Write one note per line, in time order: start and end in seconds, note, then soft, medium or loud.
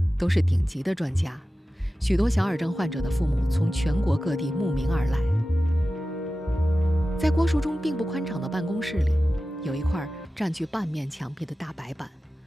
0.05 0.20 F1 medium
0.27 0.61 F2 loud
0.60 0.67 F1 loud
1.14 1.21 F2 loud
1.79 1.86 F1 loud
2.01 2.35 A#1 loud
2.01 5.45 C#3 medium
2.01 5.45 C4 medium
2.01 8.93 A#4 medium
2.34 2.41 A#2 loud
2.99 3.06 F1 loud
3.10 3.55 A#1 loud
3.53 3.68 A#2 medium
3.75 4.09 A#1 medium
4.07 4.15 A#2 loud
4.73 4.80 F1 loud
4.83 5.28 A#1 loud
5.27 5.41 A#2 medium
5.49 5.83 D#2 loud
5.49 8.93 F#3 medium
5.49 8.93 D#4 medium
5.81 5.89 D#1 loud
6.47 6.54 A#1 loud
6.57 7.02 D#2 loud
7.01 7.15 D#1 medium
7.23 7.57 D#2 loud
7.55 7.62 D#1 loud
8.96 9.31 D2 loud
8.96 10.25 F3 medium
8.96 10.25 D4 medium
8.96 10.25 C5 medium
9.29 9.36 D1 loud
9.83 9.91 D2 loud